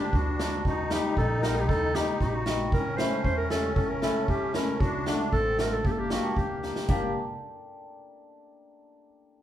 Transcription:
0.00 0.38 G3 medium
0.00 0.61 D4 loud
0.00 0.18 G4 medium
0.13 0.65 D2 medium
0.13 0.67 F#4 medium
0.13 kick medium
0.39 0.71 G3 medium
0.39 0.52 A#3 soft
0.39 0.53 D4 medium
0.39 snare medium
0.65 0.96 D#2 medium
0.65 2.44 D#4 loud
0.65 0.91 F#4 medium
0.65 kick medium
0.91 1.43 G3 medium
0.91 1.05 A#3 medium
0.91 1.05 D#4 medium
0.91 1.16 G4 medium
0.91 snare medium
1.17 1.69 A#1 medium
1.17 1.44 A4 medium
1.17 kick medium
1.42 1.94 G3 medium
1.42 1.57 A#3 medium
1.42 1.57 F#4 medium
1.42 1.57 A#4 medium
1.42 snare medium
1.56 1.69 G4 medium
1.56 snare soft
1.68 2.00 D#2 medium
1.68 1.97 A4 loud
1.68 kick medium
1.95 2.46 G3 medium
1.95 2.09 A#3 medium
1.95 2.09 D#4 medium
1.95 2.21 G4 medium
1.95 snare medium
2.21 2.72 A#1 medium
2.21 2.29 F#4 medium
2.21 kick medium
2.21 snare soft
2.28 2.36 G4 medium
2.35 2.73 F#4 medium
2.46 2.78 G3 medium
2.46 2.60 A#3 medium
2.46 2.60 D#4 medium
2.46 snare medium
2.72 3.04 A1 medium
2.72 4.78 C#4 loud
2.72 2.99 A#4 loud
2.72 kick medium
2.97 3.12 A3 medium
2.97 3.12 C#4 medium
2.97 3.12 E4 medium
2.97 3.24 C5 medium
2.97 snare medium
3.24 3.77 E2 medium
3.24 3.37 C5 loud
3.24 kick medium
3.37 3.50 A#4 loud
3.50 3.64 A3 medium
3.50 3.64 C#4 soft
3.50 3.64 G4 medium
3.50 3.75 A4 medium
3.50 snare medium
3.75 4.08 A1 medium
3.75 3.90 A4 medium
3.75 kick medium
3.88 4.04 A#4 medium
4.02 4.15 A3 medium
4.02 4.15 C#4 medium
4.02 4.16 E4 medium
4.02 4.28 A4 medium
4.02 snare medium
4.28 4.80 E2 medium
4.28 4.53 G4 medium
4.28 kick medium
4.54 4.67 A3 medium
4.54 4.68 C#4 soft
4.54 4.68 E4 medium
4.54 4.82 A#4 medium
4.54 snare medium
4.80 5.12 D2 medium
4.80 5.35 D4 loud
4.80 5.07 F#4 medium
4.80 kick medium
5.06 5.20 A3 medium
5.06 5.20 D4 medium
5.06 5.20 F#4 medium
5.06 snare medium
5.32 5.85 A1 medium
5.32 5.86 C4 loud
5.32 5.60 A4 loud
5.32 kick medium
5.59 5.72 A3 medium
5.59 5.72 D4 medium
5.59 5.72 F#4 medium
5.59 5.74 A#4 medium
5.59 snare medium
5.73 5.88 A4 medium
5.85 6.16 G1 medium
5.85 6.59 A#3 medium
5.85 5.92 G4 medium
5.85 kick medium
5.91 6.00 A4 medium
5.99 6.11 G4 medium
6.10 6.24 A#3 medium
6.10 6.25 D4 medium
6.10 6.39 F#4 medium
6.10 6.25 G4 medium
6.10 snare medium
6.37 6.68 D2 medium
6.37 6.89 G4 medium
6.37 kick medium
6.63 6.76 A#3 medium
6.63 6.76 D4 soft
6.63 6.76 G4 medium
6.63 snare soft
6.76 snare medium
6.88 7.13 G1 medium
6.88 7.13 A#3 medium
6.88 7.13 D4 medium
6.88 7.13 G4 medium
6.88 kick medium
6.88 crash medium

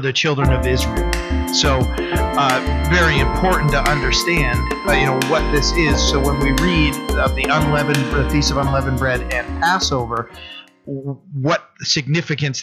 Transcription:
0.41 0.88 D2 medium
0.41 2.10 F3 medium
0.41 0.61 C4 medium
0.41 2.11 D4 medium
0.41 11.37 C6 medium
0.41 kick loud
0.45 2.13 C5 medium
0.45 2.12 E5 medium
0.45 cabasa soft
0.63 cabasa soft
0.79 0.88 D4 medium
0.79 cabasa medium
0.96 1.20 A1 medium
0.96 1.12 F4 medium
0.96 high bongo medium
0.96 cabasa soft
1.13 finger snap medium
1.13 cabasa soft
1.30 1.42 D2 medium
1.30 1.46 C4 loud
1.47 1.63 C4 medium
1.47 cabasa medium
1.64 1.76 D2 medium
1.64 high bongo medium
1.64 cabasa soft
1.81 1.91 D4 medium
1.81 kick loud
1.81 cabasa soft
1.98 2.14 F4 medium
1.98 high bongo medium
2.12 2.27 D2 medium
2.12 3.12 F3 medium
2.12 3.13 D4 medium
2.12 kick medium
2.16 3.16 A4 medium
2.16 3.14 E5 medium
2.16 cabasa medium
2.32 2.48 C4 medium
2.32 cabasa soft
2.49 2.65 C4 medium
2.49 finger snap loud
2.49 cabasa soft
2.67 3.10 D2 medium
2.67 high bongo soft
2.83 2.93 D4 medium
2.83 cabasa medium
3.00 3.16 F4 medium
3.00 cabasa soft
3.14 3.61 G1 medium
3.14 4.82 G3 medium
3.14 4.84 A#3 medium
3.14 kick loud
3.18 4.85 F4 medium
3.18 4.86 A4 medium
3.18 cabasa soft
3.35 3.50 D4 medium
3.35 cabasa soft
3.51 3.67 D4 medium
3.51 cabasa medium
3.69 3.93 D1 medium
3.69 high bongo medium
3.69 cabasa soft
3.85 3.95 F4 medium
3.85 finger snap medium
3.85 cabasa soft
4.03 4.15 G1 medium
4.03 4.19 A4 loud
4.21 cabasa medium
4.37 4.49 G1 medium
4.37 4.52 D4 loud
4.37 high bongo medium
4.37 cabasa soft
4.53 4.69 D4 medium
4.53 kick loud
4.53 cabasa soft
4.71 finger snap soft
4.71 high bongo medium
4.84 5.00 G1 medium
4.84 5.85 G3 medium
4.84 5.85 A#3 medium
4.84 4.97 F4 medium
4.89 5.87 F4 medium
4.89 5.88 G4 medium
4.89 cabasa medium
5.05 5.21 A4 medium
5.05 cabasa soft
5.22 finger snap loud
5.22 cabasa soft
5.39 5.82 G1 medium
5.39 5.54 D4 medium
5.39 high bongo medium
5.56 5.72 D4 medium
5.56 cabasa medium
5.74 cabasa soft
5.87 6.33 C2 loud
5.87 7.55 A#3 medium
5.87 7.56 D4 medium
5.87 6.00 D4 medium
5.87 kick loud
5.91 7.57 D#3 medium
5.91 7.59 C5 medium
5.91 cabasa soft
6.07 6.23 G4 loud
6.07 cabasa soft
6.25 cabasa medium
6.41 6.65 G1 loud
6.41 6.57 C4 loud
6.41 high bongo medium
6.41 cabasa soft
6.58 6.74 C4 medium
6.58 finger snap loud
6.58 cabasa soft
6.76 6.88 C2 medium
6.92 7.02 D4 medium
6.92 cabasa medium
7.09 7.21 C2 medium
7.09 7.26 G4 medium
7.09 high bongo medium
7.09 cabasa soft
7.26 kick loud
7.26 cabasa soft
7.44 7.60 C4 medium
7.44 high bongo medium
7.57 7.73 C2 medium
7.57 8.57 A#3 medium
7.57 7.77 C4 medium
7.57 8.58 D4 medium
7.57 kick medium
7.57 cabasa medium
7.62 8.60 D#3 medium
7.62 8.61 A#4 loud
7.79 cabasa soft
7.94 8.04 D4 medium
7.94 finger snap loud
7.94 cabasa soft
8.11 8.55 C2 medium
8.11 8.28 G4 medium
8.11 high bongo medium
8.30 cabasa medium
8.46 8.62 C4 loud
8.46 cabasa soft
8.60 9.06 D#2 loud
8.60 10.28 F#3 medium
8.60 8.79 C#4 medium
8.60 10.29 D#4 medium
8.60 kick loud
8.64 10.31 C#5 medium
8.64 10.30 F5 medium
8.64 cabasa soft
8.81 cabasa soft
8.97 9.07 D#4 medium
8.97 cabasa medium
9.14 9.38 A#1 medium
9.14 9.30 F#4 loud
9.14 high bongo medium
9.14 cabasa soft
9.31 finger snap loud
9.31 cabasa soft
9.48 9.60 D#2 medium
9.48 9.64 C#4 loud
9.65 9.81 C#4 medium
9.65 cabasa medium
9.82 9.94 D#2 medium
9.82 high bongo medium
9.82 cabasa soft
9.99 10.09 D#4 medium
9.99 kick loud
9.99 cabasa soft
10.17 10.33 F#4 medium
10.17 finger snap soft
10.17 high bongo medium
10.30 10.46 D#2 medium
10.30 11.30 F#3 medium
10.30 11.31 D#4 medium
10.34 11.34 C5 loud
10.34 11.32 F5 medium
10.34 cabasa medium
10.50 10.66 C#4 loud
10.50 cabasa soft
10.67 10.83 C#4 medium
10.67 finger snap loud
10.67 cabasa soft
10.84 10.97 D#2 loud
10.84 high bongo medium
10.84 cabasa soft
11.01 11.11 D#4 medium
11.01 cabasa medium
11.19 11.35 F#4 medium
11.19 cabasa soft

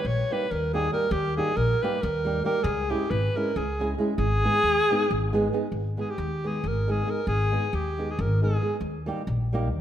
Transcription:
0.05 0.20 A#1 medium
0.05 0.34 C#5 loud
0.31 0.45 G3 medium
0.31 0.45 A#3 soft
0.31 0.45 D#4 medium
0.31 0.46 G4 medium
0.31 0.53 B4 medium
0.51 0.87 D#2 medium
0.51 0.73 A#4 medium
0.73 0.87 G3 medium
0.73 0.87 A#3 medium
0.73 0.87 D#4 medium
0.73 0.88 G4 medium
0.73 0.91 G#4 loud
0.92 1.06 G3 medium
0.92 1.06 A#3 soft
0.92 1.06 D#4 soft
0.92 1.07 G4 medium
0.92 1.13 A#4 loud
1.11 1.39 D#2 loud
1.11 1.36 G4 loud
1.36 1.51 G3 medium
1.36 1.51 A#3 medium
1.36 1.52 D#4 medium
1.36 1.52 G4 medium
1.36 1.58 G#4 medium
1.56 1.72 A#1 medium
1.56 1.84 A#4 loud
1.82 1.97 G3 medium
1.82 1.97 A#3 medium
1.82 1.98 D#4 medium
1.82 1.98 G4 medium
1.82 2.03 B4 medium
2.02 2.40 D#2 loud
2.02 2.45 A#4 medium
2.25 2.39 G3 medium
2.25 2.39 A#3 medium
2.25 2.40 D#4 medium
2.25 2.40 G4 medium
2.44 2.58 G3 medium
2.44 2.58 A#3 soft
2.44 2.59 D#4 medium
2.44 2.59 G4 medium
2.44 2.65 A#4 medium
2.63 2.92 C#2 loud
2.63 2.91 G#4 medium
2.89 3.04 G#3 medium
2.89 3.04 C#4 medium
2.89 3.05 E4 medium
2.89 3.12 G4 medium
2.89 3.05 G#4 medium
3.10 3.26 G#1 medium
3.10 3.38 B4 medium
3.36 3.50 G#3 medium
3.36 3.51 C#4 medium
3.36 3.51 E4 medium
3.36 3.51 G#4 medium
3.36 3.58 A#4 medium
3.56 3.93 C#2 medium
3.56 3.94 G#4 medium
3.79 3.93 G#3 medium
3.79 3.93 C#4 medium
3.79 3.94 E4 medium
3.79 3.94 G#4 medium
3.98 4.12 G#3 medium
3.98 4.13 C#4 soft
3.98 4.13 E4 soft
3.98 4.13 G#4 medium
4.18 4.46 G#1 medium
4.18 5.49 G#4 loud
4.44 4.58 G#3 medium
4.44 4.58 B3 medium
4.44 4.59 D#4 medium
4.44 4.59 G#4 medium
4.63 4.79 D#2 medium
4.90 5.04 G#3 medium
4.90 5.05 B3 medium
4.90 5.05 D#4 medium
4.90 5.06 G#4 medium
5.10 5.47 G#1 medium
5.33 5.47 G#3 medium
5.33 5.47 B3 medium
5.33 5.47 D#4 medium
5.33 5.48 G#4 medium
5.53 5.66 G#3 medium
5.53 5.66 B3 medium
5.53 5.67 D#4 medium
5.53 5.67 G#4 medium
5.72 5.99 G#1 medium
5.97 6.12 G#3 medium
5.97 6.12 B3 soft
5.97 6.12 D#4 soft
5.97 6.13 G#4 medium
5.97 6.11 G#4 medium
6.10 6.48 G4 medium
6.18 6.65 D#2 medium
6.44 6.58 G#3 medium
6.44 6.58 B3 medium
6.44 6.59 D#4 soft
6.44 6.59 G#4 medium
6.44 6.69 G#4 medium
6.64 7.01 G#1 medium
6.64 6.93 A#4 medium
6.88 7.01 G#3 medium
6.88 7.02 B3 soft
6.88 7.02 D#4 medium
6.88 7.02 G#4 medium
6.88 7.12 G#4 medium
7.05 7.20 G#3 soft
7.05 7.20 B3 soft
7.05 7.20 D#4 soft
7.05 7.21 G#4 medium
7.10 7.27 A#4 medium
7.27 7.54 G#1 medium
7.27 7.76 G#4 loud
7.52 7.66 G#3 medium
7.52 7.66 B3 soft
7.52 7.67 D#4 medium
7.52 7.67 G#4 medium
7.73 8.20 D#2 medium
7.73 8.12 G4 medium
7.98 8.13 G#3 medium
7.98 8.13 B3 soft
7.98 8.13 D#4 medium
7.98 8.13 G#4 medium
8.11 8.22 G#4 medium
8.19 8.56 G#1 loud
8.19 8.42 A#4 medium
8.42 8.55 G#3 medium
8.42 8.56 B3 medium
8.42 8.56 D#4 medium
8.42 8.78 G#4 medium
8.42 8.56 G#4 medium
8.61 8.75 G#3 soft
8.61 8.75 B3 soft
8.61 8.76 D#4 soft
8.61 8.76 G#4 medium
8.81 9.08 D#2 medium
9.06 9.21 G3 medium
9.06 9.21 A#3 medium
9.06 9.21 D#4 medium
9.06 9.22 G4 medium
9.27 9.72 A#1 medium
9.53 9.67 G3 medium
9.53 9.68 A#3 medium
9.53 9.68 D#4 medium
9.53 9.68 G4 medium
9.72 9.81 D#2 loud

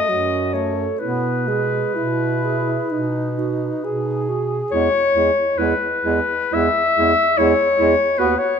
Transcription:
0.00 0.11 A3 soft
0.00 0.10 A4 soft
0.00 0.55 D#5 medium
0.09 0.89 F#2 soft
0.09 0.55 F#3 soft
0.09 0.56 F#4 soft
0.53 0.86 A3 soft
0.53 1.00 A4 soft
0.53 1.01 C#5 soft
0.99 1.84 B2 soft
0.99 1.49 B3 soft
0.99 1.49 E4 soft
0.99 4.29 B4 soft
1.47 1.94 G#3 soft
1.47 1.97 G#4 soft
1.95 2.80 B2 soft
1.95 2.93 E4 soft
1.95 2.45 E4 soft
2.44 2.91 G#4 soft
2.90 3.73 B2 soft
2.90 3.85 D#4 soft
2.90 3.40 D#4 soft
3.38 3.85 F#4 soft
3.84 4.63 B2 soft
3.84 4.30 D#4 soft
3.84 4.72 G#4 soft
4.29 4.60 F#4 soft
4.71 4.88 E2 soft
4.71 4.89 G#3 soft
4.71 4.89 E4 soft
4.71 5.60 C#5 medium
5.14 5.30 E2 soft
5.14 5.31 G#3 soft
5.14 5.31 E4 soft
5.58 5.74 E2 soft
5.58 5.74 G#3 soft
5.58 5.75 E4 soft
5.58 6.55 B4 medium
6.04 6.20 E2 soft
6.04 6.20 G#3 soft
6.04 6.20 E4 soft
6.52 6.69 E2 soft
6.52 6.69 G#3 soft
6.52 6.68 E4 soft
6.52 7.39 E5 medium
6.96 7.15 E2 soft
6.96 7.13 G#3 soft
6.96 7.12 E4 soft
7.38 7.55 E2 soft
7.38 7.54 G#3 soft
7.38 7.54 E4 soft
7.38 8.20 C#5 medium
7.78 7.96 E2 soft
7.78 7.95 G#3 soft
7.78 7.94 E4 soft
8.19 8.37 D#2 soft
8.19 8.36 B3 soft
8.19 8.35 F#4 soft
8.19 8.40 B4 medium
8.39 8.59 C#5 medium

